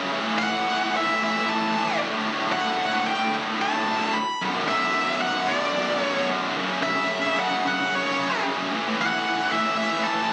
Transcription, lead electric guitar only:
0.38 0.94 F#5 loud
0.97 1.22 E5 medium
1.24 1.49 E5 loud
1.49 1.98 A5 loud
2.52 3.07 F#5 loud
3.07 3.32 G5 loud
3.62 4.14 A5 loud
4.14 4.40 B5 loud
4.69 5.19 E5 loud
5.22 5.50 F#5 loud
5.48 6.01 D5 medium
6.01 6.26 C#5 medium
6.83 7.39 E5 loud
7.40 7.66 F#5 medium
7.68 7.94 F#5 loud
7.95 8.43 C#5 medium
9.01 9.51 F#5 medium
9.52 9.76 E5 medium
9.78 10.06 E5 loud
10.04 10.33 A5 loud

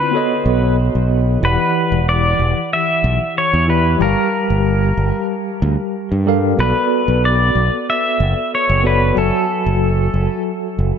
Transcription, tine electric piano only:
0.00 0.11 D3 medium
0.00 0.11 C4 medium
0.00 0.12 E4 medium
0.00 0.13 F4 medium
0.00 0.14 D5 medium
0.11 1.09 B3 medium
0.11 1.10 F#4 medium
0.11 1.11 A4 medium
0.11 1.11 C#5 medium
0.17 1.12 D#5 medium
1.40 3.64 E3 medium
1.40 3.65 E4 medium
1.40 3.65 G4 medium
1.44 3.66 D5 medium
1.44 3.66 F#5 medium
3.67 3.97 E3 medium
3.67 3.97 E4 medium
3.67 3.97 G4 medium
3.67 3.98 D5 medium
3.67 3.98 E5 medium
3.99 6.22 G3 medium
3.99 6.23 G4 medium
3.99 6.24 A#4 medium
3.99 6.23 A5 medium
4.04 6.25 F5 medium
6.26 6.50 G3 medium
6.26 6.51 G4 medium
6.26 6.51 A4 medium
6.26 6.51 A#4 medium
6.26 6.52 F5 medium
6.57 8.80 B3 medium
6.57 8.81 F#4 medium
6.57 8.82 A4 medium
6.57 8.82 B4 medium
6.62 8.83 D5 medium
8.84 9.13 B3 medium
8.84 9.13 F#4 medium
8.84 9.13 A4 medium
8.84 9.14 C#5 medium
8.84 9.14 D5 medium
9.15 10.98 F#3 medium
9.15 10.98 F#4 medium
9.15 10.98 A4 medium
9.15 10.98 G#5 medium
9.20 10.98 E5 medium

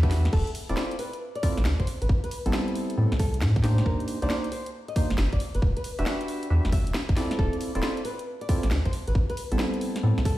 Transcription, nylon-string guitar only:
0.33 0.50 A4 loud
0.69 0.81 C5 medium
0.99 1.16 B4 medium
1.36 1.54 D5 loud
1.80 1.86 C5 medium
2.02 2.08 B4 medium
2.24 2.36 B4 loud
3.20 3.36 A4 medium
3.86 4.03 A#4 loud
4.22 4.34 D5 loud
4.52 4.69 C5 medium
4.88 5.07 D#5 medium
5.33 5.39 D5 medium
5.55 5.61 B4 medium
5.77 5.89 B4 medium
6.73 6.89 E5 loud
7.39 7.56 A4 loud
7.75 7.87 C5 loud
8.05 8.22 B4 medium
8.41 8.60 D5 medium
8.86 8.92 C5 medium
9.08 9.14 B4 medium
9.30 9.42 B4 loud
10.25 10.37 A4 medium

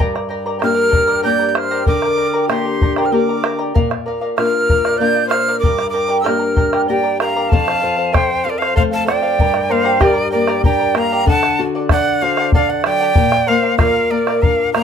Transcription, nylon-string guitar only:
0.00 1.83 G2 medium
0.62 1.23 A#3 soft
0.62 1.23 D4 soft
0.62 1.23 G4 medium
1.25 1.85 A#3 soft
1.25 1.85 D4 soft
1.25 1.86 G4 medium
1.88 3.71 D3 medium
2.49 3.10 A#3 soft
2.49 3.10 D4 soft
2.49 3.10 G4 medium
3.12 3.73 A#3 soft
3.12 3.73 D4 soft
3.12 3.73 G4 soft
3.75 5.59 A#2 medium
4.38 4.98 A#3 soft
4.38 4.99 D4 soft
4.38 4.99 F4 medium
5.00 5.61 A#3 soft
5.00 5.62 D4 soft
5.00 5.61 F4 medium
5.65 7.48 G2 medium
6.26 6.87 A#3 soft
6.26 6.87 D4 soft
6.26 6.87 G4 medium
6.89 7.50 A#3 soft
6.89 7.50 D4 soft
6.89 7.50 G4 soft
7.53 9.36 F2 medium
7.83 8.13 F3 medium
8.14 8.44 C4 medium
8.45 8.75 F3 medium
8.78 9.08 A3 medium
9.07 9.38 F3 medium
9.40 11.24 G2 medium
9.71 10.01 A#3 medium
10.00 10.32 G4 medium
10.34 10.64 A#3 medium
10.65 10.95 D4 medium
10.95 11.26 A#3 medium
11.26 13.11 D3 medium
11.59 11.90 F#4 medium
11.91 12.21 D5 medium
12.22 12.52 F#4 medium
12.56 12.85 A4 medium
12.86 13.16 F#3 medium
13.18 14.83 A#2 medium
13.49 13.79 A#3 medium
13.78 14.09 F4 medium
14.11 14.41 A#3 medium
14.43 14.73 D4 medium
14.76 14.83 A#3 medium

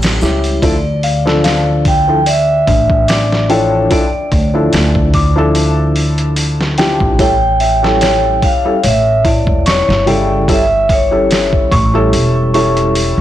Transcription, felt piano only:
0.00 0.17 G3 loud
0.00 0.17 C#4 medium
0.00 0.17 E4 medium
0.00 0.18 A4 loud
0.21 0.58 G3 medium
0.21 0.58 C#4 medium
0.21 0.58 E4 medium
0.21 0.58 G4 medium
0.63 0.74 F3 medium
0.63 0.74 D4 medium
0.63 0.74 E4 medium
0.63 0.74 A4 loud
1.26 2.02 F3 medium
1.26 2.02 D4 medium
1.26 2.03 A4 medium
2.08 2.17 F3 medium
2.08 2.18 D4 medium
2.08 2.18 E4 medium
2.08 2.18 A4 medium
3.49 3.86 F3 medium
3.49 3.86 D4 medium
3.49 3.87 E4 medium
3.49 3.87 A4 loud
3.90 4.02 F3 loud
3.90 4.02 D4 medium
3.90 4.03 E4 medium
3.90 4.03 A4 loud
4.54 5.31 F3 medium
4.54 5.31 D4 medium
4.54 5.31 E4 medium
4.54 5.31 A4 medium
5.36 6.74 F3 medium
5.36 6.75 D4 medium
5.36 6.75 E4 medium
5.36 6.76 A4 loud
6.78 7.15 F3 medium
6.78 7.15 D4 medium
6.78 7.15 E4 medium
6.78 7.16 G4 medium
7.19 7.31 G3 loud
7.19 7.31 C#4 medium
7.19 7.31 E4 medium
7.19 7.32 A4 loud
7.83 8.60 G3 medium
7.83 8.60 C#4 medium
7.83 8.60 E4 medium
7.83 8.60 A4 loud
8.65 8.75 G3 medium
8.65 8.75 C#4 medium
8.65 8.75 E4 medium
8.65 8.75 A4 medium
10.06 10.44 C#3 medium
10.06 10.43 G3 medium
10.06 10.44 E4 medium
10.06 10.44 A4 loud
10.48 10.60 G3 loud
10.48 10.60 C#4 medium
10.48 10.60 E4 medium
10.48 10.60 A4 loud
11.11 11.88 G3 medium
11.11 11.88 C#4 medium
11.11 11.89 E4 medium
11.11 11.89 A4 medium
11.94 12.50 G3 medium
11.94 12.50 C#4 medium
11.94 12.50 E4 medium
11.94 12.51 A4 loud
12.54 13.20 G3 medium
12.54 13.20 C#4 medium
12.54 13.20 E4 medium
12.54 13.20 A4 loud

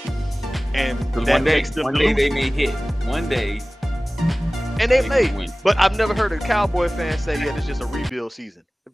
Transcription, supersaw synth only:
0.08 0.20 A#3 loud
0.08 0.20 F4 medium
0.08 0.20 G4 medium
0.08 0.20 D5 medium
0.08 0.20 F5 loud
0.43 0.75 A#3 medium
0.43 0.75 F4 medium
0.43 0.75 G4 medium
0.43 0.75 D5 medium
0.43 0.75 A5 medium
0.78 1.10 A#3 medium
0.78 1.10 F4 medium
0.78 1.10 G4 medium
0.78 1.10 D5 medium
0.78 1.10 F5 loud
1.13 1.46 A#3 medium
1.13 1.46 F4 loud
1.13 1.46 G4 medium
1.13 1.46 D5 medium
1.13 1.46 F5 loud
1.48 1.61 A#3 medium
1.95 2.08 A#3 loud
1.95 2.08 F4 medium
1.95 2.08 G4 medium
1.95 2.08 D5 medium
1.95 2.08 F5 loud
2.30 2.63 A#3 medium
2.30 2.63 F4 medium
2.30 2.63 G4 medium
2.30 2.63 D5 medium
2.30 2.63 A5 medium
2.66 2.98 A#3 medium
2.66 2.98 F4 medium
2.66 2.98 G4 medium
2.66 2.98 D5 medium
2.66 2.98 F5 loud
3.01 3.33 A#3 loud
3.01 3.33 F4 loud
3.01 3.33 G4 medium
3.01 3.33 D5 medium
3.01 3.33 F5 loud
3.36 3.48 A#3 loud
3.36 3.48 F4 medium
3.36 3.48 G4 medium
3.36 3.48 D5 medium
3.36 3.48 F5 loud
3.83 3.95 A#3 loud
3.83 3.95 D4 medium
3.83 3.95 F4 medium
3.83 3.95 D5 medium
3.83 3.95 F5 loud
4.18 4.50 A#3 medium
4.18 4.50 D4 medium
4.18 4.50 F4 medium
4.18 4.50 D5 medium
4.18 4.50 A#5 medium
4.53 4.85 A#3 loud
4.53 4.85 D4 medium
4.53 4.85 F4 medium
4.53 4.85 D5 medium
4.53 4.85 F5 loud
4.88 5.21 A#3 loud
4.88 5.21 D4 medium
4.88 5.21 F4 medium
4.88 5.21 D5 medium
4.88 5.21 F5 loud
5.23 5.36 A#3 medium
5.23 5.36 D4 medium
5.23 5.36 F4 medium
5.23 5.36 D5 medium
5.23 5.36 F5 loud
5.70 5.83 A#3 loud
5.70 5.83 D4 medium
5.70 5.83 F4 medium
5.70 5.83 D5 medium
5.70 5.83 F5 loud
6.05 6.38 A#3 medium
6.05 6.38 D4 medium
6.05 6.38 F4 medium
6.05 6.38 D5 medium
6.05 6.38 A#5 medium
6.41 6.73 A#3 medium
6.41 6.73 D4 medium
6.41 6.73 F4 medium
6.41 6.73 D5 medium
6.41 6.73 F5 loud
6.76 7.08 A#3 loud
6.76 7.08 D4 medium
6.76 7.08 F4 medium
6.76 7.08 D5 medium
6.76 7.08 F5 loud
7.11 7.23 A#3 medium
7.11 7.23 D4 medium
7.11 7.23 F4 medium
7.11 7.23 D5 medium
7.11 7.23 G5 medium
7.34 7.44 A#3 loud
7.34 7.44 D4 medium
7.34 7.44 F4 medium
7.34 7.44 D5 medium
7.34 7.44 G5 loud
7.46 7.55 A#3 medium
7.46 7.55 D4 medium
7.46 7.55 F4 medium
7.46 7.55 D5 medium
7.46 7.55 A#5 medium
7.58 7.70 A#3 loud
7.58 7.70 F4 medium
7.58 7.70 G4 medium
7.58 7.70 D5 medium
7.58 7.70 G5 loud
7.93 8.09 A#3 medium
7.93 8.09 F4 medium
7.93 8.09 G4 medium
7.93 8.09 D5 medium
7.93 8.09 A#5 medium

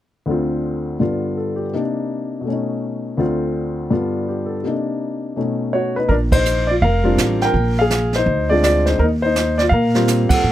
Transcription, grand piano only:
0.26 0.99 D2 soft
0.26 0.98 D3 soft
0.26 1.01 C4 soft
0.30 1.00 F4 soft
1.00 1.73 G2 soft
1.00 1.73 D3 soft
1.00 1.73 B3 soft
1.00 1.74 F4 soft
1.37 1.65 A4 soft
1.56 1.81 G4 soft
1.74 2.46 C3 soft
1.74 2.46 A#3 soft
1.74 2.47 D4 soft
1.74 2.47 D#4 soft
2.41 3.16 B2 soft
2.41 3.18 A3 soft
2.48 3.20 C#4 soft
2.53 3.22 D#4 soft
3.17 3.91 D2 soft
3.17 3.89 D3 soft
3.17 3.91 C4 soft
3.17 3.90 F4 medium
3.91 4.64 G2 soft
3.91 4.64 D3 soft
3.91 4.64 B3 soft
3.91 4.64 F4 soft
4.28 4.56 G4 soft
4.46 4.71 A4 soft
4.63 5.36 C3 soft
4.63 5.37 A#3 soft
4.63 5.38 D4 soft
4.68 5.36 D#4 soft
5.36 6.09 B2 soft
5.36 6.09 A3 soft
5.36 6.10 C#4 soft
5.36 5.97 D#4 soft
5.73 5.95 F#4 medium
5.73 5.97 C#5 medium
5.96 6.10 D#4 soft
5.96 6.08 B4 medium
6.09 6.16 D4 medium
6.09 6.14 A#4 medium
6.32 6.68 D#4 medium
6.32 6.66 C5 loud
6.67 6.72 D5 medium
6.71 6.76 F4 medium
6.82 7.38 A#4 medium
6.82 7.43 F5 medium
7.04 7.51 G3 medium
7.04 7.51 C4 medium
7.04 7.52 D4 medium
7.04 7.52 F4 medium
7.42 7.77 A#4 medium
7.42 7.79 G5 medium
7.79 8.13 G#4 medium
7.79 8.15 F5 medium
8.16 8.50 D#4 medium
8.16 8.48 C5 medium
8.49 8.97 G#3 medium
8.49 8.97 C4 medium
8.49 8.97 D4 medium
8.49 8.65 F4 medium
8.49 8.62 D5 medium
8.63 8.86 F4 medium
8.63 8.84 D5 medium
8.86 9.00 D#4 medium
8.86 9.00 C5 medium
8.99 9.04 A#4 medium
9.04 9.09 D#4 medium
9.22 9.58 D#4 medium
9.22 9.59 C5 medium
9.58 9.67 F4 medium
9.58 9.63 D5 medium
9.69 10.28 A#4 medium
9.69 10.26 F5 medium
9.95 10.42 G3 medium
9.95 10.42 A#3 medium
9.95 10.42 C4 medium
9.95 10.42 F4 medium
10.29 10.51 F#5 medium
10.34 10.51 A4 medium

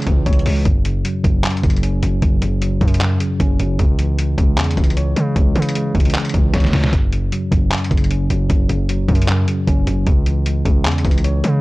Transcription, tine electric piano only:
0.00 0.68 C#3 medium
0.00 0.07 E3 medium
0.00 0.46 G#3 medium
0.00 0.26 C#5 medium
0.07 0.65 E3 medium
0.26 0.65 C#5 medium
0.46 0.66 G#3 medium
0.66 1.22 F#2 medium
0.85 1.62 C#3 medium
1.05 2.02 F#3 medium
1.24 1.43 F#2 medium
1.44 2.21 F#2 medium
1.63 2.41 C#3 medium
1.83 2.81 C#4 loud
2.03 2.60 F#3 medium
2.22 2.79 F#2 medium
2.42 3.19 C#3 medium
2.61 3.58 F#3 medium
2.80 2.99 F#2 medium
3.01 3.79 F#2 medium
3.20 3.78 C#3 medium
3.40 3.79 C#4 loud
3.60 3.79 F#3 medium
3.79 4.37 C#3 medium
3.98 4.76 E3 medium
4.18 5.15 G#3 medium
4.38 4.56 C#3 medium
4.57 5.35 C#3 medium
4.77 5.54 E3 medium
4.97 5.95 C#5 medium
5.16 5.74 G#3 medium
5.36 5.94 C#3 medium
5.55 6.33 E3 medium
5.75 6.72 G#3 medium
5.95 6.14 C#3 medium
6.15 6.93 C#3 medium
6.34 6.93 E3 medium
6.54 6.93 C#5 medium
6.73 6.93 G#3 medium
6.93 7.50 F#2 medium
7.13 7.90 C#3 medium
7.32 8.29 F#3 medium
7.51 7.70 F#2 medium
7.71 8.49 F#2 medium
7.91 8.68 C#3 medium
8.10 9.09 C#4 medium
8.30 8.88 F#3 medium
8.50 9.07 F#2 medium
8.70 9.46 C#3 medium
8.89 9.86 F#3 medium
9.08 9.27 F#2 medium
9.28 10.07 F#2 medium
9.48 10.06 C#3 medium
9.68 10.07 C#4 loud
9.87 10.07 F#3 medium
10.07 10.64 C#3 medium
10.26 11.03 E3 medium
10.45 11.42 G#3 medium
10.66 10.84 C#3 medium
10.85 11.61 C#3 medium
11.05 11.61 E3 medium
11.24 11.61 C#5 loud
11.44 11.61 G#3 medium

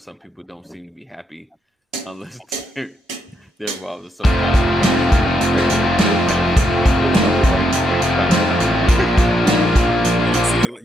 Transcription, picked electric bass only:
4.25 4.50 F1 medium
4.54 4.80 F1 medium
4.83 5.09 F1 medium
5.12 5.38 F1 medium
5.41 5.67 F1 medium
5.70 5.96 F1 medium
5.98 6.24 F2 medium
6.28 6.54 F1 medium
6.57 6.82 F1 medium
6.86 7.11 F1 medium
7.14 7.40 F1 medium
7.43 7.69 F1 medium
7.72 7.98 F1 medium
8.01 8.27 F1 medium
8.29 8.56 F2 medium
8.59 8.85 A1 medium
8.88 9.14 A#1 medium
9.18 9.43 A#1 medium
9.46 9.72 A#1 medium
9.75 10.01 A#1 medium
10.05 10.30 A#1 medium
10.34 10.59 A#1 medium

